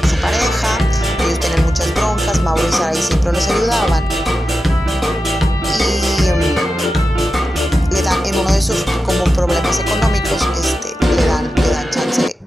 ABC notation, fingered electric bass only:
X:1
M:4/4
L:1/8
Q:"Swing" 1/4=156
K:Dm
V:1 name="Fingered electric bass" clef=bass
D,,2 B,,,2 A,,,2 C,,2 | D,,2 B,,,2 A,,,2 C,,2 | C,,2 A,,,2 G,,,2 B,,,2 | C,,2 A,,,2 G,,,2 C,,2 |
D,,2 F,,2 A,,,2 C,, D,, | D,,2 C,,2 A,,,2 B,,,2 | C,,2 A,,,2 G,,,2 C,,2 | z D,, D,, z D,, z3 |]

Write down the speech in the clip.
su pareja, ellos tienen muchas broncas, Mauro y Saraí siempre los ayudaban. Y mm, le dan en uno de sus como problemas económicos, este, le dan, le dan chance